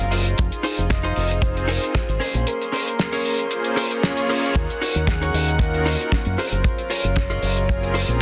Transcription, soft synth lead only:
Already playing: C5
0.91 D#5
1.42 C5
2.47 A#4
2.72 A#4
4.03 C#5
4.56 A#4
4.81 A#4
5.08 G#4
5.60 A#4
6.38 C5
6.90 C#5

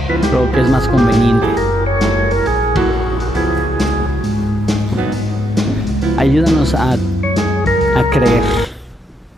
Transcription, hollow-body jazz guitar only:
0.09 F3 B3 E4
0.52 F3 B3 E4
1.41 F#3 A#3 E4 A4
2.01 F#3 A#3 E4 A4
2.76 F#3 A#3 E4 A4
3.34 F3 B3 E4
4.97 F#3 B3 D#4
6.02 F3 B3 E4
6.47 F3 B3 E4
8.26 F#3 A#3 E4 A4

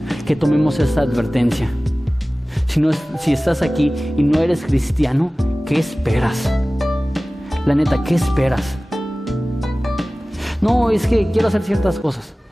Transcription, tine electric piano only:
Already playing: G#3 C4 D4 F4 G#4
0.44 G#3 C4 D4 F4 C5
0.79 A3 C4 E4 G4 B4
2.92 D5 B5
3.14 B4 G5
3.27 G4 E5
3.50 E4 C5
3.62 A3 C4 E4 F#4 B4
5.38 A3 C4 E4 F#4 D5
6.09 A3 C4 E4 F#4 A4
6.44 G3 C4 D4 E4 A4
7.85 G3 C4 D4 E4 F#5
8.91 G3 C4 D4 E4 A4
9.26 A3 B3 D4 F4 A4
10.67 G#3 D4 E4 F4 B4
11.04 E5
11.39 G#5
11.73 G#3 D4 E4 F4 B4 G#5

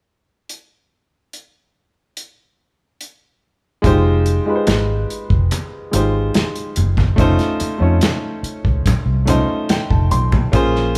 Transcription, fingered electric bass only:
3.84 F1
4.68 G#1
5.30 F1
5.94 G#1
6.77 F#1
7.18 F1
7.61 muted fingered electric bass stroke
7.81 F2
8.43 muted fingered electric bass stroke
8.65 C#2
8.86 muted fingered electric bass stroke
9.06 C2
9.91 F1
10.12 B1
10.53 A#1

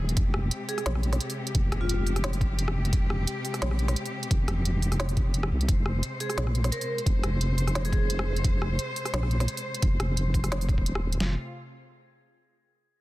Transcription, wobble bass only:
Already playing: D#1
0.17 F1
0.86 A#1
1.55 F1
1.72 F1
2.93 F1
3.62 A#1
4.31 F1
4.48 F1
5.51 C2
5.68 F1
6.37 A#1
7.06 F1
7.24 F1
8.44 F1
9.13 A#1
9.82 F1
10.00 F1
10.69 D#1
11.21 F1

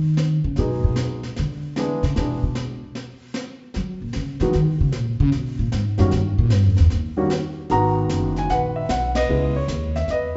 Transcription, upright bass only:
Already playing: D#3
0.44 C#3
0.58 B2
0.84 B2
1.39 D3
2.03 C#3
2.17 B2
2.43 B2
3.76 F#3
4.02 A#2
4.16 C#3
4.41 E3
4.55 D#3
4.81 C#3
4.95 A#2
5.20 C#3
5.35 B2
5.59 A#2
5.73 G#2
5.99 F#2
6.13 G2
6.38 A#2
6.53 G2
6.66 F#2
6.80 E2
6.93 D#2
7.70 G#1
8.10 F#1
8.50 A#1
8.89 B1
9.29 C#2
9.68 D#2
10.08 E2

